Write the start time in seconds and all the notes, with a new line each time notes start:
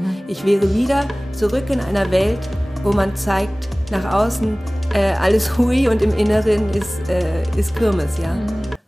Already playing: D3 C4 F4 A4 C5 D5
0.36 D3 C4
0.40 F4
0.58 C3 A#3
0.62 C2 C3 C4 D#4 C5, kick, crash
0.86 cross-stick, cabasa
1.02 closed hi-hat
1.06 D#4, cross-stick
1.34 cabasa
1.49 A#4, closed hi-hat
1.73 closed hi-hat
1.81 cross-stick, cabasa
1.97 closed hi-hat
2.05 cross-stick
2.20 kick, cross-stick, closed hi-hat
2.26 C3 A#3, cabasa
2.31 D#4
2.44 closed hi-hat
2.50 C3 A#3, kick
2.54 D#4
2.76 cross-stick, cabasa
2.92 kick, closed hi-hat
3.00 cross-stick
3.24 cabasa
3.40 closed hi-hat
3.64 closed hi-hat
3.72 kick, cross-stick, cabasa
3.87 closed hi-hat
3.93 C3 A#3 D#4, cross-stick
4.11 cross-stick, closed hi-hat
4.19 cabasa
4.35 closed hi-hat
4.39 D2 D3 C4, kick
4.47 F4
4.67 cross-stick, cabasa
4.83 F4, closed hi-hat
4.91 cross-stick
5.15 cabasa
5.30 closed hi-hat
5.54 closed hi-hat
5.62 cross-stick, cabasa
5.78 closed hi-hat
5.84 A4, cross-stick
6.02 kick, cross-stick, closed hi-hat
6.08 D3 C4, cabasa
6.12 F4
6.26 closed hi-hat
6.32 D3 C4 F4, kick
6.58 cross-stick, cabasa
6.73 kick, closed hi-hat
6.81 cross-stick
7.05 cabasa
7.21 closed hi-hat
7.45 closed hi-hat
7.53 kick, cross-stick, cabasa
7.69 closed hi-hat
7.75 D3 C4 F4, cross-stick
7.92 cross-stick, closed hi-hat
8.00 cabasa
8.16 C3, closed hi-hat
8.24 C2 C3 A#3, kick
8.28 D#4
8.40 D#4
8.48 A#4, cross-stick, cabasa
8.64 closed hi-hat
8.72 cross-stick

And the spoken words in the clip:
Mhm. Ich wäre wieder zurück in einer Welt, wo man zeigt, nach außen äh, alles hui und im Inneren ist, äh, ist Kirmes, ja. Mhm.